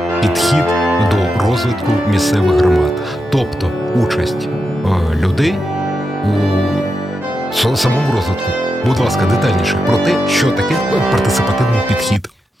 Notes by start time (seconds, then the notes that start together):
Already playing: F2 A3 C4 C5
0.08 A3 F4 F5
0.37 A3 F4 F5
0.66 C4 A4 A5
1.08 A3 F4 F5
1.23 F3 C4 C5
1.51 A3 F4 F5
1.66 G3 E4 E5
1.80 D2 A2 D3 F#3 A3 D4 A4 D5
1.96 D3
2.04 D3
2.09 D3 F#3 D4 D5
2.19 D3
2.26 D3
2.38 D3 A3 F#4 F#5
2.49 D3
2.56 D3
2.64 D3
2.72 D3
2.80 D3
2.84 D3 F#3 D4 D5
2.95 D3
2.99 D3 A3 A4
3.11 D3
3.19 D3
3.27 C3 D3 A3 A4
3.34 D3
3.42 D3
3.50 D3
3.58 A2 D3 F#3 F#4
3.66 D3
3.74 D3
3.82 D3
3.90 D3
3.97 D3
4.05 D3
4.13 D3
4.21 D3
4.29 D3
4.37 D3
4.45 D3
4.52 D3
4.60 D3
4.67 D3
4.76 D3
4.83 D3
4.91 D3
5.00 D3
5.08 D3
5.16 D3
5.24 D3
5.32 D3
5.43 G1 G2 D3 G3 B3 D4 G4 B4
6.33 D4 D5
7.07 B3 B4
7.21 F1 C3 F3 A3 C4 F4 C5
7.49 A3 A4
7.78 A3 A4
8.22 C4 C5
8.37 C4 C5
8.81 A3 A4
8.94 G1 G2 D3 G3 B3 G4 B4
9.83 D4 D5
10.55 B3 B4
10.68 C2 E3 C4 C5
10.99 G3 G4
11.27 G3 G4
11.69 C4 C5
11.83 C4 C5